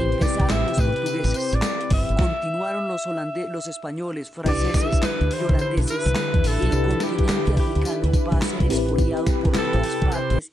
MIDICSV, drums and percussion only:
0, 0, Header, 1, 2, 480
1, 0, Start_track
1, 0, Key_signature, 0, "major"
1, 0, Tempo, 566038
1, 1861, Time_signature, 4, 2, 24, 8
1, 8812, End_track
2, 0, Start_track
2, 0, Title_t, "Drums"
2, 103, Note_on_c, 9, 42, 55
2, 180, Note_on_c, 9, 36, 94
2, 183, Note_on_c, 9, 38, 72
2, 183, Note_on_c, 9, 54, 75
2, 184, Note_off_c, 9, 42, 0
2, 184, Note_on_c, 9, 42, 66
2, 265, Note_off_c, 9, 36, 0
2, 268, Note_off_c, 9, 38, 0
2, 268, Note_off_c, 9, 54, 0
2, 269, Note_off_c, 9, 42, 0
2, 336, Note_on_c, 9, 36, 96
2, 336, Note_on_c, 9, 42, 55
2, 419, Note_on_c, 9, 39, 98
2, 421, Note_off_c, 9, 36, 0
2, 421, Note_off_c, 9, 42, 0
2, 421, Note_on_c, 9, 38, 108
2, 421, Note_on_c, 9, 42, 76
2, 422, Note_on_c, 9, 54, 86
2, 504, Note_off_c, 9, 39, 0
2, 506, Note_off_c, 9, 38, 0
2, 506, Note_off_c, 9, 42, 0
2, 506, Note_off_c, 9, 54, 0
2, 575, Note_on_c, 9, 42, 49
2, 658, Note_on_c, 9, 36, 99
2, 660, Note_off_c, 9, 42, 0
2, 660, Note_on_c, 9, 42, 79
2, 660, Note_on_c, 9, 54, 75
2, 743, Note_off_c, 9, 36, 0
2, 745, Note_off_c, 9, 42, 0
2, 745, Note_off_c, 9, 54, 0
2, 814, Note_on_c, 9, 42, 47
2, 899, Note_off_c, 9, 42, 0
2, 899, Note_on_c, 9, 42, 71
2, 899, Note_on_c, 9, 54, 80
2, 984, Note_off_c, 9, 42, 0
2, 984, Note_off_c, 9, 54, 0
2, 1052, Note_on_c, 9, 42, 55
2, 1137, Note_off_c, 9, 42, 0
2, 1138, Note_on_c, 9, 42, 77
2, 1139, Note_on_c, 9, 54, 66
2, 1223, Note_off_c, 9, 42, 0
2, 1224, Note_off_c, 9, 54, 0
2, 1295, Note_on_c, 9, 42, 57
2, 1374, Note_on_c, 9, 39, 90
2, 1375, Note_off_c, 9, 42, 0
2, 1375, Note_on_c, 9, 42, 66
2, 1376, Note_on_c, 9, 38, 112
2, 1376, Note_on_c, 9, 54, 94
2, 1459, Note_off_c, 9, 39, 0
2, 1459, Note_off_c, 9, 42, 0
2, 1461, Note_off_c, 9, 38, 0
2, 1461, Note_off_c, 9, 54, 0
2, 1532, Note_on_c, 9, 42, 56
2, 1615, Note_on_c, 9, 46, 76
2, 1617, Note_off_c, 9, 42, 0
2, 1618, Note_on_c, 9, 36, 89
2, 1700, Note_off_c, 9, 46, 0
2, 1703, Note_off_c, 9, 36, 0
2, 1773, Note_on_c, 9, 42, 58
2, 1855, Note_on_c, 9, 38, 89
2, 1857, Note_off_c, 9, 42, 0
2, 1858, Note_on_c, 9, 36, 111
2, 1940, Note_off_c, 9, 38, 0
2, 1943, Note_off_c, 9, 36, 0
2, 3782, Note_on_c, 9, 36, 108
2, 3783, Note_on_c, 9, 42, 78
2, 3783, Note_on_c, 9, 49, 106
2, 3783, Note_on_c, 9, 54, 54
2, 3867, Note_off_c, 9, 36, 0
2, 3867, Note_off_c, 9, 54, 0
2, 3868, Note_off_c, 9, 42, 0
2, 3868, Note_off_c, 9, 49, 0
2, 3942, Note_on_c, 9, 42, 59
2, 4021, Note_on_c, 9, 36, 97
2, 4021, Note_on_c, 9, 38, 73
2, 4021, Note_on_c, 9, 54, 74
2, 4022, Note_off_c, 9, 42, 0
2, 4022, Note_on_c, 9, 42, 71
2, 4105, Note_off_c, 9, 54, 0
2, 4106, Note_off_c, 9, 36, 0
2, 4106, Note_off_c, 9, 38, 0
2, 4107, Note_off_c, 9, 42, 0
2, 4176, Note_on_c, 9, 42, 58
2, 4178, Note_on_c, 9, 36, 93
2, 4261, Note_off_c, 9, 42, 0
2, 4261, Note_on_c, 9, 39, 95
2, 4263, Note_off_c, 9, 36, 0
2, 4263, Note_on_c, 9, 38, 123
2, 4263, Note_on_c, 9, 42, 76
2, 4263, Note_on_c, 9, 54, 96
2, 4346, Note_off_c, 9, 39, 0
2, 4348, Note_off_c, 9, 38, 0
2, 4348, Note_off_c, 9, 42, 0
2, 4348, Note_off_c, 9, 54, 0
2, 4417, Note_on_c, 9, 42, 50
2, 4501, Note_on_c, 9, 46, 78
2, 4502, Note_off_c, 9, 42, 0
2, 4586, Note_off_c, 9, 46, 0
2, 4656, Note_on_c, 9, 42, 50
2, 4659, Note_on_c, 9, 36, 92
2, 4739, Note_off_c, 9, 42, 0
2, 4739, Note_on_c, 9, 42, 69
2, 4739, Note_on_c, 9, 54, 77
2, 4744, Note_off_c, 9, 36, 0
2, 4824, Note_off_c, 9, 42, 0
2, 4824, Note_off_c, 9, 54, 0
2, 4897, Note_on_c, 9, 42, 55
2, 4981, Note_off_c, 9, 42, 0
2, 4983, Note_on_c, 9, 42, 74
2, 4983, Note_on_c, 9, 54, 66
2, 5068, Note_off_c, 9, 42, 0
2, 5068, Note_off_c, 9, 54, 0
2, 5137, Note_on_c, 9, 42, 58
2, 5218, Note_on_c, 9, 39, 90
2, 5219, Note_off_c, 9, 42, 0
2, 5219, Note_on_c, 9, 42, 70
2, 5220, Note_on_c, 9, 38, 108
2, 5220, Note_on_c, 9, 54, 94
2, 5303, Note_off_c, 9, 39, 0
2, 5303, Note_off_c, 9, 42, 0
2, 5304, Note_off_c, 9, 38, 0
2, 5305, Note_off_c, 9, 54, 0
2, 5376, Note_on_c, 9, 42, 55
2, 5377, Note_on_c, 9, 36, 89
2, 5461, Note_off_c, 9, 42, 0
2, 5462, Note_off_c, 9, 36, 0
2, 5462, Note_on_c, 9, 46, 74
2, 5463, Note_on_c, 9, 54, 61
2, 5546, Note_off_c, 9, 46, 0
2, 5547, Note_off_c, 9, 54, 0
2, 5617, Note_on_c, 9, 42, 60
2, 5699, Note_on_c, 9, 54, 62
2, 5700, Note_off_c, 9, 42, 0
2, 5700, Note_on_c, 9, 42, 72
2, 5784, Note_off_c, 9, 42, 0
2, 5784, Note_off_c, 9, 54, 0
2, 5856, Note_on_c, 9, 42, 55
2, 5938, Note_on_c, 9, 38, 73
2, 5938, Note_on_c, 9, 54, 78
2, 5939, Note_off_c, 9, 42, 0
2, 5939, Note_on_c, 9, 42, 68
2, 6023, Note_off_c, 9, 38, 0
2, 6023, Note_off_c, 9, 54, 0
2, 6024, Note_off_c, 9, 42, 0
2, 6093, Note_on_c, 9, 42, 59
2, 6096, Note_on_c, 9, 36, 91
2, 6177, Note_off_c, 9, 42, 0
2, 6178, Note_on_c, 9, 39, 88
2, 6180, Note_on_c, 9, 38, 121
2, 6180, Note_on_c, 9, 42, 73
2, 6181, Note_off_c, 9, 36, 0
2, 6181, Note_on_c, 9, 54, 98
2, 6263, Note_off_c, 9, 39, 0
2, 6265, Note_off_c, 9, 38, 0
2, 6265, Note_off_c, 9, 42, 0
2, 6265, Note_off_c, 9, 54, 0
2, 6335, Note_on_c, 9, 42, 55
2, 6419, Note_on_c, 9, 36, 93
2, 6420, Note_off_c, 9, 42, 0
2, 6421, Note_on_c, 9, 46, 78
2, 6504, Note_off_c, 9, 36, 0
2, 6506, Note_off_c, 9, 46, 0
2, 6575, Note_on_c, 9, 42, 48
2, 6659, Note_off_c, 9, 42, 0
2, 6659, Note_on_c, 9, 42, 73
2, 6659, Note_on_c, 9, 54, 76
2, 6744, Note_off_c, 9, 42, 0
2, 6744, Note_off_c, 9, 54, 0
2, 6815, Note_on_c, 9, 42, 53
2, 6898, Note_on_c, 9, 36, 102
2, 6900, Note_off_c, 9, 42, 0
2, 6900, Note_on_c, 9, 42, 76
2, 6901, Note_on_c, 9, 54, 64
2, 6983, Note_off_c, 9, 36, 0
2, 6985, Note_off_c, 9, 42, 0
2, 6986, Note_off_c, 9, 54, 0
2, 7056, Note_on_c, 9, 36, 96
2, 7057, Note_on_c, 9, 42, 55
2, 7138, Note_off_c, 9, 42, 0
2, 7138, Note_on_c, 9, 39, 94
2, 7138, Note_on_c, 9, 42, 73
2, 7140, Note_on_c, 9, 38, 111
2, 7140, Note_on_c, 9, 54, 91
2, 7141, Note_off_c, 9, 36, 0
2, 7222, Note_off_c, 9, 39, 0
2, 7223, Note_off_c, 9, 42, 0
2, 7224, Note_off_c, 9, 38, 0
2, 7225, Note_off_c, 9, 54, 0
2, 7295, Note_on_c, 9, 36, 93
2, 7297, Note_on_c, 9, 42, 58
2, 7379, Note_on_c, 9, 46, 76
2, 7380, Note_off_c, 9, 36, 0
2, 7380, Note_on_c, 9, 54, 68
2, 7382, Note_off_c, 9, 42, 0
2, 7464, Note_off_c, 9, 46, 0
2, 7465, Note_off_c, 9, 54, 0
2, 7535, Note_on_c, 9, 42, 60
2, 7618, Note_on_c, 9, 54, 62
2, 7619, Note_off_c, 9, 42, 0
2, 7619, Note_on_c, 9, 36, 118
2, 7619, Note_on_c, 9, 42, 69
2, 7703, Note_off_c, 9, 54, 0
2, 7704, Note_off_c, 9, 36, 0
2, 7704, Note_off_c, 9, 42, 0
2, 7775, Note_on_c, 9, 42, 56
2, 7856, Note_on_c, 9, 54, 79
2, 7857, Note_on_c, 9, 38, 71
2, 7858, Note_off_c, 9, 42, 0
2, 7858, Note_on_c, 9, 36, 99
2, 7858, Note_on_c, 9, 42, 69
2, 7941, Note_off_c, 9, 38, 0
2, 7941, Note_off_c, 9, 54, 0
2, 7942, Note_off_c, 9, 42, 0
2, 7943, Note_off_c, 9, 36, 0
2, 8013, Note_on_c, 9, 42, 54
2, 8015, Note_on_c, 9, 36, 89
2, 8093, Note_on_c, 9, 39, 104
2, 8095, Note_off_c, 9, 42, 0
2, 8095, Note_on_c, 9, 38, 127
2, 8095, Note_on_c, 9, 42, 80
2, 8095, Note_on_c, 9, 54, 92
2, 8100, Note_off_c, 9, 36, 0
2, 8178, Note_off_c, 9, 39, 0
2, 8180, Note_off_c, 9, 38, 0
2, 8180, Note_off_c, 9, 42, 0
2, 8180, Note_off_c, 9, 54, 0
2, 8254, Note_on_c, 9, 42, 56
2, 8338, Note_off_c, 9, 42, 0
2, 8340, Note_on_c, 9, 46, 83
2, 8425, Note_off_c, 9, 46, 0
2, 8494, Note_on_c, 9, 42, 51
2, 8497, Note_on_c, 9, 36, 89
2, 8579, Note_off_c, 9, 42, 0
2, 8579, Note_on_c, 9, 42, 77
2, 8579, Note_on_c, 9, 54, 77
2, 8582, Note_off_c, 9, 36, 0
2, 8664, Note_off_c, 9, 42, 0
2, 8664, Note_off_c, 9, 54, 0
2, 8737, Note_on_c, 9, 42, 57
2, 8812, Note_off_c, 9, 42, 0
2, 8812, End_track
0, 0, End_of_file